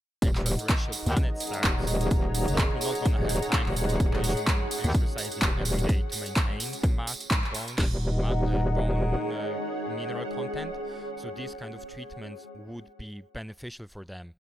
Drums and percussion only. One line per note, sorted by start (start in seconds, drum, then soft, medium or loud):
0.22 kick loud
0.22 closed hi-hat medium
0.22 tambourine soft
0.36 clap soft
0.46 open hi-hat loud
0.46 tambourine loud
0.59 closed hi-hat medium
0.59 tambourine soft
0.69 kick loud
0.69 clap loud
0.69 closed hi-hat medium
0.69 tambourine soft
0.92 open hi-hat loud
0.92 tambourine loud
1.06 closed hi-hat medium
1.06 tambourine medium
1.16 kick loud
1.16 closed hi-hat medium
1.16 tambourine soft
1.40 open hi-hat loud
1.40 tambourine loud
1.47 closed hi-hat medium
1.53 closed hi-hat medium
1.53 tambourine medium
1.64 kick loud
1.64 clap loud
1.64 closed hi-hat medium
1.64 tambourine soft
1.87 open hi-hat loud
1.87 tambourine medium
2.01 closed hi-hat medium
2.01 tambourine soft
2.10 kick loud
2.10 closed hi-hat medium
2.10 tambourine soft
2.34 open hi-hat loud
2.34 tambourine loud
2.48 closed hi-hat medium
2.48 tambourine medium
2.58 kick loud
2.58 clap loud
2.58 closed hi-hat medium
2.81 open hi-hat loud
2.81 tambourine loud
2.95 closed hi-hat medium
2.95 tambourine medium
3.05 kick loud
3.05 closed hi-hat medium
3.05 tambourine soft
3.29 open hi-hat loud
3.29 tambourine medium
3.36 closed hi-hat medium
3.42 closed hi-hat medium
3.42 tambourine medium
3.52 kick loud
3.52 clap loud
3.52 closed hi-hat medium
3.52 tambourine soft
3.66 clap soft
3.76 open hi-hat loud
3.76 tambourine loud
3.89 closed hi-hat medium
3.89 tambourine medium
4.00 kick loud
4.00 closed hi-hat medium
4.00 tambourine soft
4.13 clap soft
4.24 open hi-hat loud
4.24 tambourine loud
4.37 closed hi-hat medium
4.37 tambourine medium
4.47 kick loud
4.47 clap loud
4.47 closed hi-hat medium
4.47 tambourine soft
4.71 open hi-hat loud
4.71 tambourine loud
4.84 closed hi-hat soft
4.84 tambourine medium
4.95 kick loud
4.95 closed hi-hat medium
4.95 tambourine soft
5.18 open hi-hat loud
5.18 tambourine loud
5.25 closed hi-hat medium
5.32 closed hi-hat medium
5.32 tambourine medium
5.42 kick loud
5.42 clap loud
5.42 closed hi-hat medium
5.65 open hi-hat loud
5.65 tambourine loud
5.78 closed hi-hat medium
5.78 tambourine medium
5.89 kick loud
5.89 closed hi-hat medium
5.89 tambourine soft
6.12 open hi-hat loud
6.12 tambourine loud
6.26 closed hi-hat medium
6.26 tambourine medium
6.36 kick loud
6.36 clap loud
6.36 closed hi-hat medium
6.36 tambourine soft
6.60 open hi-hat loud
6.60 tambourine loud
6.73 closed hi-hat medium
6.73 tambourine medium
6.83 kick loud
6.83 closed hi-hat medium
6.83 tambourine soft
7.07 open hi-hat loud
7.07 tambourine loud
7.14 closed hi-hat medium
7.20 closed hi-hat medium
7.20 tambourine medium
7.31 kick loud
7.31 clap loud
7.31 closed hi-hat medium
7.31 tambourine soft
7.44 clap soft
7.54 open hi-hat loud
7.54 tambourine medium
7.68 closed hi-hat medium
7.68 tambourine medium
7.78 kick loud
7.78 snare loud
7.78 crash medium